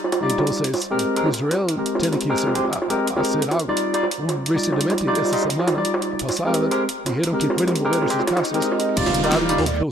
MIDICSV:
0, 0, Header, 1, 7, 480
1, 0, Start_track
1, 0, Key_signature, -3, "major"
1, 0, Tempo, 346821
1, 894, Time_signature, 4, 2, 24, 8
1, 13607, End_track
2, 0, Start_track
2, 0, Title_t, "Soft synth lead"
2, 0, Program_c, 0, 80
2, 11935, Note_on_c, 0, 75, 102
2, 12417, Note_on_c, 0, 77, 114
2, 12438, Note_off_c, 0, 75, 0
2, 12886, Note_off_c, 0, 77, 0
2, 12894, Note_on_c, 0, 77, 110
2, 13379, Note_on_c, 0, 74, 110
2, 13400, Note_off_c, 0, 77, 0
2, 13607, Note_off_c, 0, 74, 0
2, 13607, End_track
3, 0, Start_track
3, 0, Title_t, "Tine electric piano"
3, 0, Program_c, 1, 4
3, 285, Note_on_c, 1, 55, 82
3, 295, Note_on_c, 1, 63, 75
3, 306, Note_on_c, 1, 65, 75
3, 316, Note_on_c, 1, 74, 91
3, 872, Note_off_c, 1, 55, 0
3, 877, Note_off_c, 1, 63, 0
3, 882, Note_off_c, 1, 65, 0
3, 888, Note_off_c, 1, 74, 0
3, 1251, Note_on_c, 1, 56, 88
3, 1256, Note_on_c, 1, 60, 78
3, 1261, Note_on_c, 1, 67, 79
3, 1268, Note_on_c, 1, 70, 95
3, 1582, Note_off_c, 1, 56, 0
3, 1584, Note_off_c, 1, 60, 0
3, 1587, Note_off_c, 1, 67, 0
3, 1590, Note_off_c, 1, 70, 0
3, 1605, Note_on_c, 1, 56, 83
3, 1610, Note_on_c, 1, 60, 76
3, 1614, Note_on_c, 1, 67, 75
3, 1620, Note_on_c, 1, 70, 94
3, 1755, Note_off_c, 1, 56, 0
3, 1757, Note_off_c, 1, 60, 0
3, 1760, Note_off_c, 1, 67, 0
3, 1762, Note_off_c, 1, 70, 0
3, 2446, Note_on_c, 1, 56, 72
3, 2456, Note_on_c, 1, 60, 64
3, 2467, Note_on_c, 1, 67, 66
3, 2476, Note_on_c, 1, 70, 80
3, 3143, Note_off_c, 1, 56, 0
3, 3149, Note_off_c, 1, 60, 0
3, 3154, Note_off_c, 1, 67, 0
3, 3158, Note_off_c, 1, 70, 0
3, 3172, Note_on_c, 1, 56, 90
3, 3178, Note_on_c, 1, 60, 82
3, 3182, Note_on_c, 1, 67, 80
3, 3186, Note_on_c, 1, 70, 97
3, 3502, Note_off_c, 1, 56, 0
3, 3505, Note_off_c, 1, 60, 0
3, 3507, Note_off_c, 1, 67, 0
3, 3509, Note_off_c, 1, 70, 0
3, 3522, Note_on_c, 1, 56, 84
3, 3526, Note_on_c, 1, 60, 77
3, 3532, Note_on_c, 1, 67, 77
3, 3538, Note_on_c, 1, 72, 92
3, 3673, Note_off_c, 1, 56, 0
3, 3675, Note_off_c, 1, 60, 0
3, 3678, Note_off_c, 1, 67, 0
3, 3681, Note_off_c, 1, 72, 0
3, 4002, Note_on_c, 1, 56, 88
3, 4008, Note_on_c, 1, 60, 84
3, 4012, Note_on_c, 1, 67, 84
3, 4017, Note_on_c, 1, 70, 103
3, 4231, Note_off_c, 1, 56, 0
3, 4234, Note_off_c, 1, 60, 0
3, 4235, Note_off_c, 1, 67, 0
3, 4238, Note_off_c, 1, 70, 0
3, 4374, Note_on_c, 1, 56, 87
3, 4380, Note_on_c, 1, 60, 80
3, 4384, Note_on_c, 1, 67, 80
3, 4390, Note_on_c, 1, 70, 99
3, 4717, Note_off_c, 1, 56, 0
3, 4719, Note_off_c, 1, 60, 0
3, 4721, Note_off_c, 1, 67, 0
3, 4725, Note_off_c, 1, 70, 0
3, 5093, Note_on_c, 1, 55, 85
3, 5099, Note_on_c, 1, 63, 80
3, 5104, Note_on_c, 1, 65, 80
3, 5108, Note_on_c, 1, 74, 97
3, 5423, Note_off_c, 1, 55, 0
3, 5426, Note_off_c, 1, 63, 0
3, 5428, Note_off_c, 1, 65, 0
3, 5430, Note_off_c, 1, 74, 0
3, 5444, Note_on_c, 1, 55, 80
3, 5450, Note_on_c, 1, 63, 74
3, 5455, Note_on_c, 1, 65, 73
3, 5461, Note_on_c, 1, 74, 90
3, 5594, Note_off_c, 1, 55, 0
3, 5597, Note_off_c, 1, 63, 0
3, 5600, Note_off_c, 1, 65, 0
3, 5603, Note_off_c, 1, 74, 0
3, 6284, Note_on_c, 1, 55, 73
3, 6297, Note_on_c, 1, 63, 68
3, 6306, Note_on_c, 1, 65, 65
3, 6316, Note_on_c, 1, 74, 80
3, 6983, Note_off_c, 1, 55, 0
3, 6989, Note_off_c, 1, 63, 0
3, 6993, Note_off_c, 1, 65, 0
3, 6998, Note_off_c, 1, 74, 0
3, 7016, Note_on_c, 1, 55, 86
3, 7021, Note_on_c, 1, 63, 84
3, 7026, Note_on_c, 1, 65, 80
3, 7030, Note_on_c, 1, 74, 97
3, 7344, Note_off_c, 1, 55, 0
3, 7347, Note_off_c, 1, 63, 0
3, 7349, Note_off_c, 1, 65, 0
3, 7351, Note_off_c, 1, 74, 0
3, 7368, Note_on_c, 1, 55, 89
3, 7374, Note_on_c, 1, 63, 78
3, 7379, Note_on_c, 1, 65, 78
3, 7385, Note_on_c, 1, 75, 98
3, 7517, Note_off_c, 1, 55, 0
3, 7520, Note_off_c, 1, 63, 0
3, 7522, Note_off_c, 1, 65, 0
3, 7525, Note_off_c, 1, 75, 0
3, 7967, Note_on_c, 1, 55, 80
3, 7977, Note_on_c, 1, 63, 75
3, 7988, Note_on_c, 1, 65, 72
3, 7999, Note_on_c, 1, 74, 89
3, 8553, Note_off_c, 1, 55, 0
3, 8558, Note_off_c, 1, 63, 0
3, 8563, Note_off_c, 1, 65, 0
3, 8569, Note_off_c, 1, 74, 0
3, 8935, Note_on_c, 1, 56, 86
3, 8941, Note_on_c, 1, 60, 79
3, 8946, Note_on_c, 1, 67, 78
3, 8951, Note_on_c, 1, 70, 97
3, 9264, Note_off_c, 1, 56, 0
3, 9267, Note_off_c, 1, 60, 0
3, 9269, Note_off_c, 1, 67, 0
3, 9272, Note_off_c, 1, 70, 0
3, 9284, Note_on_c, 1, 56, 80
3, 9290, Note_on_c, 1, 60, 74
3, 9295, Note_on_c, 1, 67, 77
3, 9300, Note_on_c, 1, 70, 89
3, 9434, Note_off_c, 1, 56, 0
3, 9437, Note_off_c, 1, 60, 0
3, 9440, Note_off_c, 1, 67, 0
3, 9442, Note_off_c, 1, 70, 0
3, 10127, Note_on_c, 1, 56, 75
3, 10138, Note_on_c, 1, 60, 66
3, 10148, Note_on_c, 1, 67, 68
3, 10160, Note_on_c, 1, 70, 81
3, 10824, Note_off_c, 1, 56, 0
3, 10830, Note_off_c, 1, 60, 0
3, 10834, Note_off_c, 1, 67, 0
3, 10840, Note_off_c, 1, 70, 0
3, 10855, Note_on_c, 1, 56, 90
3, 10859, Note_on_c, 1, 60, 82
3, 10866, Note_on_c, 1, 67, 82
3, 10870, Note_on_c, 1, 70, 101
3, 11183, Note_off_c, 1, 56, 0
3, 11186, Note_off_c, 1, 60, 0
3, 11189, Note_off_c, 1, 67, 0
3, 11191, Note_off_c, 1, 70, 0
3, 11206, Note_on_c, 1, 56, 87
3, 11212, Note_on_c, 1, 60, 83
3, 11216, Note_on_c, 1, 67, 80
3, 11221, Note_on_c, 1, 72, 94
3, 11355, Note_off_c, 1, 56, 0
3, 11358, Note_off_c, 1, 60, 0
3, 11360, Note_off_c, 1, 67, 0
3, 11363, Note_off_c, 1, 72, 0
3, 11807, Note_on_c, 1, 56, 83
3, 11818, Note_on_c, 1, 60, 75
3, 11828, Note_on_c, 1, 67, 76
3, 11838, Note_on_c, 1, 70, 90
3, 12393, Note_off_c, 1, 56, 0
3, 12399, Note_off_c, 1, 60, 0
3, 12404, Note_off_c, 1, 67, 0
3, 12405, Note_on_c, 1, 55, 98
3, 12408, Note_off_c, 1, 70, 0
3, 12411, Note_on_c, 1, 63, 91
3, 12414, Note_on_c, 1, 65, 89
3, 12419, Note_on_c, 1, 74, 111
3, 12726, Note_off_c, 1, 55, 0
3, 12729, Note_off_c, 1, 63, 0
3, 12731, Note_off_c, 1, 65, 0
3, 12734, Note_off_c, 1, 74, 0
3, 12775, Note_on_c, 1, 55, 93
3, 12779, Note_on_c, 1, 63, 86
3, 12785, Note_on_c, 1, 65, 86
3, 12791, Note_on_c, 1, 74, 105
3, 13103, Note_off_c, 1, 55, 0
3, 13106, Note_off_c, 1, 63, 0
3, 13109, Note_off_c, 1, 65, 0
3, 13112, Note_off_c, 1, 74, 0
3, 13129, Note_on_c, 1, 55, 88
3, 13134, Note_on_c, 1, 63, 81
3, 13140, Note_on_c, 1, 65, 81
3, 13143, Note_on_c, 1, 74, 98
3, 13277, Note_off_c, 1, 55, 0
3, 13279, Note_off_c, 1, 63, 0
3, 13282, Note_off_c, 1, 65, 0
3, 13284, Note_off_c, 1, 74, 0
3, 13607, End_track
4, 0, Start_track
4, 0, Title_t, "Detuned saw bass"
4, 0, Program_c, 2, 39
4, 12414, Note_on_c, 2, 27, 100
4, 13242, Note_off_c, 2, 27, 0
4, 13262, Note_on_c, 2, 39, 99
4, 13607, Note_off_c, 2, 39, 0
4, 13607, End_track
5, 0, Start_track
5, 0, Title_t, "Downlifter"
5, 0, Program_c, 3, 103
5, 12415, Note_on_c, 3, 60, 75
5, 13607, Note_off_c, 3, 60, 0
5, 13607, End_track
6, 0, Start_track
6, 0, Title_t, "Swell"
6, 0, Program_c, 4, 103
6, 11454, Note_on_c, 4, 60, 74
6, 12414, Note_off_c, 4, 60, 0
6, 13607, End_track
7, 0, Start_track
7, 0, Title_t, "Drums"
7, 58, Note_on_c, 9, 38, 52
7, 170, Note_on_c, 9, 42, 60
7, 171, Note_off_c, 9, 38, 0
7, 171, Note_off_c, 9, 42, 0
7, 171, Note_on_c, 9, 38, 100
7, 171, Note_on_c, 9, 42, 73
7, 309, Note_off_c, 9, 38, 0
7, 309, Note_off_c, 9, 42, 0
7, 409, Note_on_c, 9, 42, 88
7, 412, Note_off_c, 9, 42, 0
7, 412, Note_on_c, 9, 42, 55
7, 538, Note_off_c, 9, 42, 0
7, 538, Note_on_c, 9, 38, 99
7, 538, Note_on_c, 9, 42, 76
7, 650, Note_off_c, 9, 42, 0
7, 650, Note_on_c, 9, 42, 63
7, 677, Note_off_c, 9, 38, 0
7, 779, Note_off_c, 9, 42, 0
7, 779, Note_on_c, 9, 42, 58
7, 889, Note_off_c, 9, 42, 0
7, 889, Note_on_c, 9, 42, 88
7, 1019, Note_off_c, 9, 42, 0
7, 1019, Note_on_c, 9, 38, 50
7, 1019, Note_on_c, 9, 42, 34
7, 1130, Note_off_c, 9, 42, 0
7, 1130, Note_on_c, 9, 42, 62
7, 1131, Note_off_c, 9, 42, 0
7, 1131, Note_on_c, 9, 42, 62
7, 1158, Note_off_c, 9, 38, 0
7, 1270, Note_off_c, 9, 42, 0
7, 1370, Note_on_c, 9, 42, 82
7, 1371, Note_off_c, 9, 42, 0
7, 1371, Note_on_c, 9, 42, 85
7, 1510, Note_off_c, 9, 42, 0
7, 1611, Note_on_c, 9, 42, 58
7, 1738, Note_on_c, 9, 38, 47
7, 1750, Note_off_c, 9, 42, 0
7, 1851, Note_on_c, 9, 42, 84
7, 1876, Note_off_c, 9, 38, 0
7, 1990, Note_off_c, 9, 42, 0
7, 2091, Note_on_c, 9, 38, 38
7, 2091, Note_on_c, 9, 42, 56
7, 2229, Note_off_c, 9, 38, 0
7, 2230, Note_off_c, 9, 42, 0
7, 2331, Note_on_c, 9, 42, 79
7, 2333, Note_off_c, 9, 42, 0
7, 2333, Note_on_c, 9, 42, 86
7, 2471, Note_off_c, 9, 42, 0
7, 2569, Note_on_c, 9, 42, 66
7, 2572, Note_off_c, 9, 42, 0
7, 2572, Note_on_c, 9, 42, 62
7, 2700, Note_on_c, 9, 38, 51
7, 2711, Note_off_c, 9, 42, 0
7, 2811, Note_on_c, 9, 42, 83
7, 2813, Note_off_c, 9, 42, 0
7, 2813, Note_on_c, 9, 42, 87
7, 2839, Note_off_c, 9, 38, 0
7, 2938, Note_on_c, 9, 38, 40
7, 2942, Note_off_c, 9, 42, 0
7, 2942, Note_on_c, 9, 42, 33
7, 3053, Note_off_c, 9, 42, 0
7, 3053, Note_on_c, 9, 42, 58
7, 3076, Note_off_c, 9, 38, 0
7, 3192, Note_off_c, 9, 42, 0
7, 3289, Note_on_c, 9, 42, 80
7, 3292, Note_off_c, 9, 42, 0
7, 3292, Note_on_c, 9, 42, 87
7, 3419, Note_on_c, 9, 38, 39
7, 3431, Note_off_c, 9, 42, 0
7, 3531, Note_on_c, 9, 42, 62
7, 3534, Note_off_c, 9, 42, 0
7, 3534, Note_on_c, 9, 42, 59
7, 3557, Note_off_c, 9, 38, 0
7, 3659, Note_on_c, 9, 38, 36
7, 3672, Note_off_c, 9, 42, 0
7, 3770, Note_on_c, 9, 42, 81
7, 3775, Note_off_c, 9, 42, 0
7, 3775, Note_on_c, 9, 42, 83
7, 3798, Note_off_c, 9, 38, 0
7, 3899, Note_on_c, 9, 38, 53
7, 3913, Note_off_c, 9, 42, 0
7, 4011, Note_on_c, 9, 42, 67
7, 4016, Note_off_c, 9, 42, 0
7, 4016, Note_on_c, 9, 42, 55
7, 4037, Note_off_c, 9, 38, 0
7, 4139, Note_off_c, 9, 42, 0
7, 4139, Note_on_c, 9, 42, 41
7, 4248, Note_off_c, 9, 42, 0
7, 4248, Note_on_c, 9, 42, 79
7, 4255, Note_off_c, 9, 42, 0
7, 4255, Note_on_c, 9, 42, 83
7, 4379, Note_on_c, 9, 38, 45
7, 4393, Note_off_c, 9, 42, 0
7, 4492, Note_on_c, 9, 42, 65
7, 4494, Note_off_c, 9, 42, 0
7, 4494, Note_on_c, 9, 42, 60
7, 4518, Note_off_c, 9, 38, 0
7, 4632, Note_off_c, 9, 42, 0
7, 4730, Note_on_c, 9, 42, 84
7, 4735, Note_off_c, 9, 42, 0
7, 4735, Note_on_c, 9, 42, 86
7, 4860, Note_on_c, 9, 38, 53
7, 4863, Note_off_c, 9, 42, 0
7, 4863, Note_on_c, 9, 42, 34
7, 4970, Note_off_c, 9, 42, 0
7, 4970, Note_on_c, 9, 42, 60
7, 4975, Note_off_c, 9, 42, 0
7, 4975, Note_on_c, 9, 42, 60
7, 4998, Note_off_c, 9, 38, 0
7, 5113, Note_off_c, 9, 42, 0
7, 5212, Note_on_c, 9, 42, 82
7, 5215, Note_off_c, 9, 42, 0
7, 5215, Note_on_c, 9, 42, 83
7, 5354, Note_off_c, 9, 42, 0
7, 5452, Note_on_c, 9, 42, 62
7, 5454, Note_off_c, 9, 42, 0
7, 5454, Note_on_c, 9, 42, 57
7, 5580, Note_on_c, 9, 38, 48
7, 5593, Note_off_c, 9, 42, 0
7, 5691, Note_on_c, 9, 42, 84
7, 5694, Note_off_c, 9, 42, 0
7, 5694, Note_on_c, 9, 42, 82
7, 5718, Note_off_c, 9, 38, 0
7, 5832, Note_off_c, 9, 42, 0
7, 5933, Note_on_c, 9, 38, 37
7, 5933, Note_on_c, 9, 42, 64
7, 5936, Note_off_c, 9, 42, 0
7, 5936, Note_on_c, 9, 42, 56
7, 6071, Note_off_c, 9, 38, 0
7, 6074, Note_off_c, 9, 42, 0
7, 6172, Note_on_c, 9, 42, 80
7, 6174, Note_off_c, 9, 42, 0
7, 6174, Note_on_c, 9, 42, 86
7, 6313, Note_off_c, 9, 42, 0
7, 6411, Note_on_c, 9, 42, 62
7, 6414, Note_off_c, 9, 42, 0
7, 6414, Note_on_c, 9, 42, 59
7, 6537, Note_on_c, 9, 38, 50
7, 6552, Note_off_c, 9, 42, 0
7, 6651, Note_on_c, 9, 42, 86
7, 6652, Note_off_c, 9, 42, 0
7, 6652, Note_on_c, 9, 42, 89
7, 6675, Note_off_c, 9, 38, 0
7, 6781, Note_off_c, 9, 42, 0
7, 6781, Note_on_c, 9, 38, 41
7, 6781, Note_on_c, 9, 42, 34
7, 6892, Note_off_c, 9, 42, 0
7, 6892, Note_on_c, 9, 42, 60
7, 6894, Note_off_c, 9, 42, 0
7, 6894, Note_on_c, 9, 42, 61
7, 6920, Note_off_c, 9, 38, 0
7, 7032, Note_off_c, 9, 42, 0
7, 7132, Note_on_c, 9, 42, 89
7, 7133, Note_off_c, 9, 42, 0
7, 7133, Note_on_c, 9, 42, 82
7, 7263, Note_on_c, 9, 38, 37
7, 7271, Note_off_c, 9, 42, 0
7, 7372, Note_on_c, 9, 42, 65
7, 7373, Note_off_c, 9, 42, 0
7, 7373, Note_on_c, 9, 42, 61
7, 7401, Note_off_c, 9, 38, 0
7, 7501, Note_on_c, 9, 38, 37
7, 7511, Note_off_c, 9, 42, 0
7, 7612, Note_on_c, 9, 42, 83
7, 7613, Note_off_c, 9, 42, 0
7, 7613, Note_on_c, 9, 42, 89
7, 7640, Note_off_c, 9, 38, 0
7, 7742, Note_on_c, 9, 38, 53
7, 7751, Note_off_c, 9, 42, 0
7, 7853, Note_off_c, 9, 38, 0
7, 7853, Note_on_c, 9, 38, 97
7, 7853, Note_on_c, 9, 42, 76
7, 7855, Note_off_c, 9, 42, 0
7, 7855, Note_on_c, 9, 42, 60
7, 7991, Note_off_c, 9, 38, 0
7, 7993, Note_off_c, 9, 42, 0
7, 8094, Note_on_c, 9, 42, 88
7, 8222, Note_off_c, 9, 42, 0
7, 8222, Note_on_c, 9, 38, 101
7, 8222, Note_on_c, 9, 42, 77
7, 8333, Note_off_c, 9, 42, 0
7, 8333, Note_on_c, 9, 42, 60
7, 8360, Note_off_c, 9, 38, 0
7, 8464, Note_off_c, 9, 42, 0
7, 8464, Note_on_c, 9, 42, 61
7, 8572, Note_off_c, 9, 42, 0
7, 8572, Note_on_c, 9, 42, 93
7, 8573, Note_off_c, 9, 42, 0
7, 8573, Note_on_c, 9, 42, 82
7, 8700, Note_off_c, 9, 42, 0
7, 8700, Note_on_c, 9, 42, 37
7, 8703, Note_on_c, 9, 38, 52
7, 8811, Note_off_c, 9, 42, 0
7, 8811, Note_on_c, 9, 42, 64
7, 8814, Note_off_c, 9, 42, 0
7, 8814, Note_on_c, 9, 42, 61
7, 8841, Note_off_c, 9, 38, 0
7, 8953, Note_off_c, 9, 42, 0
7, 9052, Note_on_c, 9, 42, 91
7, 9054, Note_off_c, 9, 42, 0
7, 9054, Note_on_c, 9, 42, 82
7, 9193, Note_off_c, 9, 42, 0
7, 9292, Note_on_c, 9, 42, 64
7, 9431, Note_off_c, 9, 42, 0
7, 9534, Note_on_c, 9, 42, 90
7, 9535, Note_off_c, 9, 42, 0
7, 9535, Note_on_c, 9, 42, 83
7, 9674, Note_off_c, 9, 42, 0
7, 9772, Note_on_c, 9, 38, 37
7, 9772, Note_on_c, 9, 42, 64
7, 9773, Note_off_c, 9, 42, 0
7, 9773, Note_on_c, 9, 42, 60
7, 9910, Note_off_c, 9, 38, 0
7, 9911, Note_off_c, 9, 42, 0
7, 10010, Note_on_c, 9, 42, 83
7, 10013, Note_off_c, 9, 42, 0
7, 10013, Note_on_c, 9, 42, 89
7, 10152, Note_off_c, 9, 42, 0
7, 10252, Note_on_c, 9, 42, 67
7, 10253, Note_off_c, 9, 42, 0
7, 10253, Note_on_c, 9, 42, 65
7, 10379, Note_on_c, 9, 38, 51
7, 10391, Note_off_c, 9, 42, 0
7, 10489, Note_on_c, 9, 42, 84
7, 10493, Note_off_c, 9, 42, 0
7, 10493, Note_on_c, 9, 42, 93
7, 10517, Note_off_c, 9, 38, 0
7, 10619, Note_on_c, 9, 38, 42
7, 10624, Note_off_c, 9, 42, 0
7, 10624, Note_on_c, 9, 42, 38
7, 10729, Note_off_c, 9, 42, 0
7, 10729, Note_on_c, 9, 42, 65
7, 10733, Note_off_c, 9, 42, 0
7, 10733, Note_on_c, 9, 42, 65
7, 10758, Note_off_c, 9, 38, 0
7, 10872, Note_off_c, 9, 42, 0
7, 10968, Note_on_c, 9, 42, 80
7, 10973, Note_off_c, 9, 42, 0
7, 10973, Note_on_c, 9, 42, 94
7, 11098, Note_on_c, 9, 38, 38
7, 11112, Note_off_c, 9, 42, 0
7, 11211, Note_on_c, 9, 42, 77
7, 11214, Note_off_c, 9, 42, 0
7, 11214, Note_on_c, 9, 42, 67
7, 11237, Note_off_c, 9, 38, 0
7, 11339, Note_on_c, 9, 38, 45
7, 11352, Note_off_c, 9, 42, 0
7, 11451, Note_off_c, 9, 38, 0
7, 11451, Note_on_c, 9, 38, 98
7, 11451, Note_on_c, 9, 42, 76
7, 11452, Note_off_c, 9, 42, 0
7, 11452, Note_on_c, 9, 42, 94
7, 11577, Note_off_c, 9, 38, 0
7, 11577, Note_off_c, 9, 42, 0
7, 11577, Note_on_c, 9, 38, 97
7, 11577, Note_on_c, 9, 42, 73
7, 11582, Note_off_c, 9, 42, 0
7, 11582, Note_on_c, 9, 42, 38
7, 11691, Note_off_c, 9, 42, 0
7, 11691, Note_on_c, 9, 42, 65
7, 11693, Note_off_c, 9, 42, 0
7, 11693, Note_on_c, 9, 42, 63
7, 11716, Note_off_c, 9, 38, 0
7, 11820, Note_off_c, 9, 42, 0
7, 11820, Note_on_c, 9, 42, 42
7, 11822, Note_off_c, 9, 42, 0
7, 11822, Note_on_c, 9, 42, 37
7, 11931, Note_off_c, 9, 42, 0
7, 11931, Note_on_c, 9, 42, 75
7, 11934, Note_off_c, 9, 42, 0
7, 11934, Note_on_c, 9, 42, 91
7, 12063, Note_on_c, 9, 38, 47
7, 12072, Note_off_c, 9, 42, 0
7, 12172, Note_on_c, 9, 42, 58
7, 12174, Note_off_c, 9, 42, 0
7, 12174, Note_on_c, 9, 42, 65
7, 12201, Note_off_c, 9, 38, 0
7, 12303, Note_off_c, 9, 42, 0
7, 12303, Note_on_c, 9, 42, 75
7, 12412, Note_off_c, 9, 42, 0
7, 12412, Note_on_c, 9, 42, 103
7, 12412, Note_on_c, 9, 49, 109
7, 12413, Note_on_c, 9, 36, 119
7, 12415, Note_off_c, 9, 42, 0
7, 12415, Note_on_c, 9, 42, 89
7, 12542, Note_on_c, 9, 38, 54
7, 12544, Note_on_c, 9, 40, 52
7, 12544, Note_on_c, 9, 54, 28
7, 12551, Note_off_c, 9, 36, 0
7, 12551, Note_off_c, 9, 49, 0
7, 12553, Note_off_c, 9, 42, 0
7, 12654, Note_off_c, 9, 54, 0
7, 12654, Note_on_c, 9, 42, 72
7, 12654, Note_on_c, 9, 54, 61
7, 12657, Note_off_c, 9, 42, 0
7, 12657, Note_on_c, 9, 42, 70
7, 12681, Note_off_c, 9, 38, 0
7, 12682, Note_off_c, 9, 40, 0
7, 12784, Note_off_c, 9, 42, 0
7, 12784, Note_on_c, 9, 42, 40
7, 12792, Note_off_c, 9, 54, 0
7, 12893, Note_off_c, 9, 42, 0
7, 12893, Note_on_c, 9, 38, 123
7, 12893, Note_on_c, 9, 42, 101
7, 12895, Note_off_c, 9, 38, 0
7, 12895, Note_off_c, 9, 42, 0
7, 12895, Note_on_c, 9, 38, 117
7, 12895, Note_on_c, 9, 42, 88
7, 13033, Note_off_c, 9, 38, 0
7, 13033, Note_off_c, 9, 42, 0
7, 13135, Note_on_c, 9, 42, 69
7, 13135, Note_on_c, 9, 54, 58
7, 13136, Note_off_c, 9, 42, 0
7, 13136, Note_on_c, 9, 42, 69
7, 13263, Note_on_c, 9, 38, 51
7, 13274, Note_off_c, 9, 42, 0
7, 13274, Note_off_c, 9, 54, 0
7, 13374, Note_on_c, 9, 42, 100
7, 13375, Note_off_c, 9, 42, 0
7, 13375, Note_on_c, 9, 42, 92
7, 13402, Note_off_c, 9, 38, 0
7, 13513, Note_off_c, 9, 42, 0
7, 13607, End_track
0, 0, End_of_file